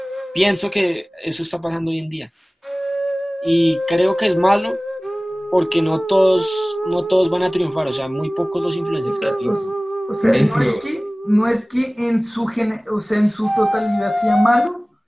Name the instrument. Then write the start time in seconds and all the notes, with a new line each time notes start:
shakuhachi
Already playing: C5
2.64 C#5
3.45 C#5
3.56 C5
5.02 G#4
5.87 A4
6.10 G#4
6.35 A4
6.57 G#4
7.43 G4
13.43 G5
13.77 F5
14.36 F#5
14.52 F5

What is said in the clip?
pienso que eso está pasando hoy en día. Y creo que es malo porque no todos, no todos van a triunfar, o sea, muy pocos los influencers. O sea, no, es que, no es que en su, o sea, en su totalidad sea malo,